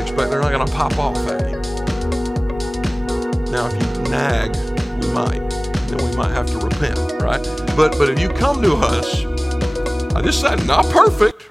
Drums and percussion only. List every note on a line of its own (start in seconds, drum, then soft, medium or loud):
0.08 closed hi-hat medium
0.18 cross-stick medium
0.18 open hi-hat loud
0.32 closed hi-hat medium
0.42 kick loud
0.42 closed hi-hat medium
0.56 cross-stick medium
0.67 kick medium
0.67 open hi-hat loud
0.80 closed hi-hat medium
0.91 kick loud
0.91 snare loud
0.91 closed hi-hat medium
1.15 open hi-hat loud
1.29 closed hi-hat medium
1.39 kick loud
1.39 closed hi-hat medium
1.64 open hi-hat loud
1.77 closed hi-hat medium
1.88 kick loud
1.88 snare loud
1.88 closed hi-hat medium
2.01 closed hi-hat medium
2.12 cross-stick medium
2.12 open hi-hat loud
2.25 closed hi-hat medium
2.36 kick loud
2.36 closed hi-hat medium
2.50 cross-stick medium
2.60 open hi-hat loud
2.74 closed hi-hat medium
2.85 kick loud
2.85 snare loud
2.85 closed hi-hat medium
3.09 open hi-hat loud
3.22 closed hi-hat medium
3.33 kick loud
3.33 closed hi-hat medium
3.46 open hi-hat medium
3.57 open hi-hat loud
3.71 closed hi-hat medium
3.81 kick loud
3.81 snare loud
3.81 closed hi-hat medium
3.95 closed hi-hat medium
4.05 cross-stick medium
4.05 open hi-hat loud
4.19 closed hi-hat medium
4.30 kick loud
4.30 closed hi-hat medium
4.43 cross-stick medium
4.54 kick medium
4.54 open hi-hat loud
4.67 closed hi-hat soft
4.78 kick loud
4.78 snare loud
4.78 closed hi-hat medium
5.02 open hi-hat loud
5.16 closed hi-hat soft
5.26 kick loud
5.26 closed hi-hat medium
5.51 open hi-hat loud
5.64 closed hi-hat soft
5.75 kick loud
5.75 snare loud
5.75 closed hi-hat medium
5.88 closed hi-hat medium
5.99 cross-stick medium
5.99 open hi-hat loud
6.12 closed hi-hat soft
6.23 kick loud
6.23 closed hi-hat medium
6.37 cross-stick medium
6.47 open hi-hat loud
6.61 closed hi-hat soft
6.71 kick loud
6.71 snare loud
6.71 closed hi-hat medium
6.96 open hi-hat loud
7.09 closed hi-hat medium
7.20 kick loud
7.20 closed hi-hat medium
7.33 open hi-hat medium
7.44 open hi-hat loud
7.58 closed hi-hat medium
7.68 kick loud
7.68 snare loud
7.68 closed hi-hat medium
7.82 closed hi-hat medium
7.92 cross-stick medium
7.92 open hi-hat loud
8.06 closed hi-hat medium
8.17 kick loud
8.17 closed hi-hat medium
8.30 cross-stick medium
8.41 kick medium
8.41 open hi-hat loud
8.54 closed hi-hat medium
8.65 kick loud
8.65 snare loud
8.65 closed hi-hat medium
8.89 open hi-hat loud
9.03 closed hi-hat medium
9.13 kick loud
9.13 closed hi-hat medium
9.38 open hi-hat loud
9.51 closed hi-hat soft
9.62 kick loud
9.62 snare loud
9.62 closed hi-hat medium
9.75 closed hi-hat medium
9.86 cross-stick medium
9.86 open hi-hat loud
10.00 closed hi-hat medium
10.10 kick loud
10.10 closed hi-hat medium
10.24 cross-stick medium
10.34 open hi-hat loud
10.48 closed hi-hat medium
10.59 kick loud
10.59 snare loud
10.59 closed hi-hat medium
10.83 open hi-hat loud
10.96 closed hi-hat medium
11.07 kick loud
11.07 closed hi-hat medium
11.21 open hi-hat medium